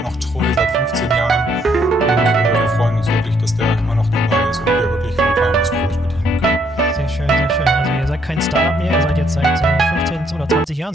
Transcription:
X:1
M:12/8
L:1/16
Q:3/8=113
K:Dlyd
V:1 name="Steel pan"
z6 e2 d4 e2 f2 z2 G =F ^F A d f | e f e d c12 z8 | c4 B6 c2 B2 d2 z8 | e4 d6 e2 d2 f2 z8 |
e4 d6 f2 e2 g2 z6 [EA]2 |]
V:2 name="Clean electric guitar"
z4 [F,B,A]2 z4 [F,B,DA]2 z4 [F,B,DA]2 z4 [F,B,DA]2 | [E,B,CA]2 z2 [E,B,CA]2 z4 [E,B,CA]2 z4 [E,B,CA]2 z4 [E,B,CA]2 | [B,DG]2 z2 [B,DG]2 z4 [B,DG]2 z4 [B,DG]2 z4 [B,D]2 | [F,B,DA]2 z2 [B,DA]2 z4 [F,B,DA]2 z4 [F,B,DA]2 z4 [F,B,DA]2 |
[B,DG]2 z2 [B,DG]2 z4 [B,DG]2 z4 [B,DG]2 z4 [B,DG]2 |]
V:3 name="Upright bass" clef=bass
D,,6 D,,6 D,,4 D,,2 D,,6 | A,,,6 A,,,6 A,,,4 A,,,2 A,,,6 | E,,,6 E,,,6 E,,,4 E,,,2 E,,,6 | D,,6 D,,6 D,,4 D,,2 D,,6 |
E,,6 E,,6 E,,4 E,,2 E,,6 |]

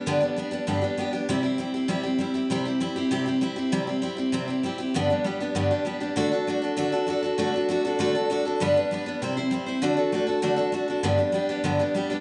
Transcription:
X:1
M:4/4
L:1/8
Q:1/4=197
K:G
V:1 name="Steel-string acoustic guitar"
[G,,D,G,B,DG] [G,B,D] [G,B,DG] [G,B,DG] [G,,D,G,B,DG] [G,B,DG] [G,B,DG] [G,B,DG] | [C,G,CEG] [CEG] [G,CEG] [CEG] [C,G,CEG] [CEG] [G,CEG] [CEG] | [C,G,CEG] [CEG] [G,CEG] [CEG] [C,G,CEG] [CEG] [G,CEG] [CEG] | [C,G,CEG] [CEG] [G,CEG] [CEG] [C,G,CEG] [CEG] [G,CEG] [CEG] |
[G,,D,G,B,DG] [G,B,DG] [G,B,DG] [G,B,DG] [G,,D,G,B,DG] [G,B,DG] [G,B,DG] [G,B,DG] | [D,A,DFA] [DFA] [A,DFA] [DFA] [D,A,DFA] [DFA] [A,DFA] [DFA] | [D,A,DFA] [DFA] [A,DFA] [DFA] [D,A,DFA] [DFA] [A,DFA] [DFA] | [G,,D,G,B,DB] [G,B,DB] [G,B,DB] [G,B,DB] [C,G,CEc] [CEc] [G,CEc] [CEc] |
[D,A,DFA] [DFA] [A,DFA] [DFA] [D,A,DFA] [DFA] [A,DFA] [DFA] | [G,,D,G,B,DG] [G,B,DG] [G,B,DG] [G,B,DG] [G,,D,G,B,DG] [G,B,DG] [G,B,DG] [G,B,DG] |]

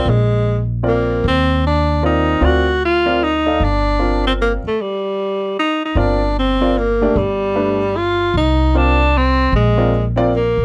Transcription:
X:1
M:3/4
L:1/8
Q:"Swing" 1/4=152
K:Gm
V:1 name="Grand piano"
z4 [CFBd]2 | z4 [CFBd]2 | [C^E^Ad] z2 [CEAd] z [_E=Ad^e] | z2 [CFBd]3 z |
z6 | [CFBd] z2 [CFBd] z [A,DGd] | z2 [A,DG=B] z3 | z2 [CFBd] z3 |
z [CFBd] z [CFBd] z2 |]
V:2 name="Tenor saxophone"
_A,3 z B,2 | C2 D2 E2 | ^F2 ^E2 _E2 | D3 C B, A, |
G,4 E E | D2 C2 B,2 | G,4 F2 | E2 D2 C2 |
_A,3 z B,2 |]
V:3 name="Upright bass" clef=bass
B,,,6 | E,,6 | D,,6 | G,,,4- G,,, z |
z6 | G,,,6 | G,,,6 | C,,6 |
B,,,4- B,,, B,, |]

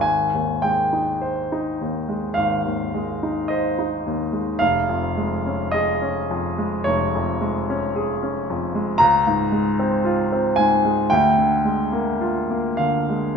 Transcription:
X:1
M:4/4
L:1/16
Q:1/4=54
K:Ab
V:1 name="Grand piano"
a2 g6 f4 e4 | f4 e4 d6 z2 | b6 a2 g6 f2 |]
V:2 name="Grand piano" clef=bass
A,,, E,, A, E c E E,, A, A,,, E,, A, E c E E,, A, | F,,, F,, A, D A D F,, A, F,,, F,, A, D A D F,, A, | D,, A,, A, C F C A,, A, =D,, =D, A, B, F B, D, A, |]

